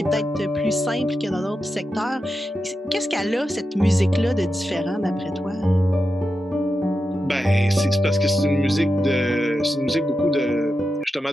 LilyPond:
\new Staff \with { instrumentName = "Nylon-string guitar" } { \time 4/4 \key d \major \tempo 4 = 65 << { \tuplet 3/2 { r8 d''4 } r2. | \tuplet 3/2 { r8 d''4 } r2. | \tuplet 3/2 { r8 d''4 } r2. | } \\ { \tuplet 3/2 { d4 fis'8 d'8 a8 fis'8 a8 d''8 fis'8 d'8 a8 fis'8 } | \tuplet 3/2 { fis,4 a'8 d'8 fis8 a'8 fis,8 d''8 a'8 d'8 fis8 a'8 } | \tuplet 3/2 { g,4 b'8 d'8 d8 b'8 d8 d''8 b'8 d'8 d8 b'8 } | } >> }